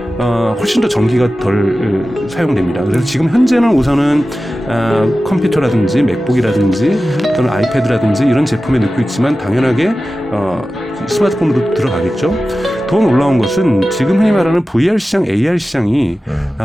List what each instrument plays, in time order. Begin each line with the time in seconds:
Already playing: clean electric guitar F#3 B3 D#4 G#4, tine electric piano B4
0.21 tine electric piano B4
0.45 clean electric guitar B3 D#4 G#4
0.60 tine electric piano G#4
0.68 tine electric piano F#4
0.77 tine electric piano G#4
0.98 clean electric guitar E3 F#3 B3 D#4 G#4, tine electric piano F#4
1.24 clean electric guitar B3 D#4 G#4
1.39 clean electric guitar C#3 E3 B3 C#4, tine electric piano F#4
1.61 clean electric guitar E3 B3 C#4
1.77 clean electric guitar F#2 C#3 E3 B3 C#4
2.16 tine electric piano G#4
2.39 clean electric guitar E3 B3 C#4
2.55 clean electric guitar F#2 C#3 E3 B3 C#4, tine electric piano F#4
2.78 clean electric guitar E3 B3 C#4
2.93 clean electric guitar C#3 E3 B3 C#4, tine electric piano E4
3.32 clean electric guitar B2 E3 A3 C#4
3.56 clean electric guitar E3 A3 C#4
4.11 clean electric guitar B2 E3 A3 C#4
4.50 clean electric guitar B2 E3 A3 C#4
4.73 clean electric guitar E3 A3 C#4
4.89 clean electric guitar G#2 D#3 F#3 B3 D#4, tine electric piano G#4
5.11 clean electric guitar F#3 B3 D#4
5.28 clean electric guitar D#3 F#3 B3 D#4
5.52 clean electric guitar F#3 B3 D#4, tine electric piano A4
5.67 clean electric guitar G#2 D#3 F#3 B3 D#4, tine electric piano B4
6.07 clean electric guitar D#3 F#3 B3 D#4
6.46 clean electric guitar G#2 D#3 F#3 B3 D#4, tine electric piano B4
6.69 clean electric guitar F#3 B3 D#4
6.84 clean electric guitar D#3 F#3 B3 D#4
7.24 tine electric piano D#5
7.63 clean electric guitar E3 B3 C#4 A4, tine electric piano E5
7.87 clean electric guitar E3 B3 C#4 A4
8.02 clean electric guitar F#2 C#3 E3 B3 C#4 A4
8.25 clean electric guitar E3 B3 C#4 A4
8.41 clean electric guitar E3 B3 C#4 A4
8.64 clean electric guitar E3 B3 C#4 A4
8.80 clean electric guitar F#2 C#3 E3 B3 C#4 A4
9.19 clean electric guitar E3 B3 C#4 A4
9.57 clean electric guitar F#2 C#3 E3 B3 C#4 A4
9.80 clean electric guitar E3 B3 C#4 A4
9.95 clean electric guitar E3 B3 C#4 A4
10.74 clean electric guitar E3 B3 C#4 A4
10.97 clean electric guitar E3 B3 C#4 A4
11.11 clean electric guitar B2 F#3 A3 E4 A4, tine electric piano G#4
11.36 clean electric guitar A3 E4 A4
11.51 clean electric guitar F#3 A3 E4 A4
11.72 clean electric guitar A3 E4 A4, tine electric piano A4
11.87 clean electric guitar B2 F#3 A3 E4 A4, tine electric piano B4
12.29 clean electric guitar F#3 A3 E4 A4
12.65 clean electric guitar B2 F#3 A3 E4 A4, tine electric piano C#5
12.89 clean electric guitar A3 E4 A4
13.05 clean electric guitar F#3 A3 E4 A4
13.43 tine electric piano B4
13.82 clean electric guitar F#3 A3 E4 A4, tine electric piano B4
14.07 clean electric guitar A3 E4 A4
14.21 clean electric guitar D#3 B3 C#4 G4 B4
14.44 clean electric guitar C#4 G4 B4